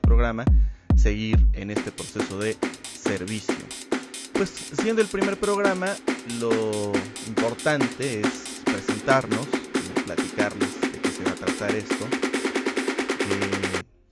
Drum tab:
HH |----------------|xxoxxxoxxxoxxxox|xxoxxxoxxxoxxxox|xxoxxxoxxxoxxxox|
SD |----------------|o---o---o---o---|o---o---o---o---|o---o---o---o---|
BD |o---o---o---o---|o---o---o---o---|o---o---o---o---|o---o---o---o---|

HH |xxoxxxoxxxoxxxox|xxoxxxoxxxoxxxox|xxoxxxoxxxoxxxox|xxoxxxoxxxoxxxox|
SD |o---o---o---o---|o-o-o-o-o-o-o-o-|o-o-o-o-o-o-o-o-|oooooooooooooooo|
BD |o---o---o---o---|o---o---o---o---|o---o---o---o---|o---o---o---o---|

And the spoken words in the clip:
programa, seguir en este proceso de servicio. Pues siendo el primer programa, lo importante es presentarnos, no platicarles de qué se va a tratar esto. Eh,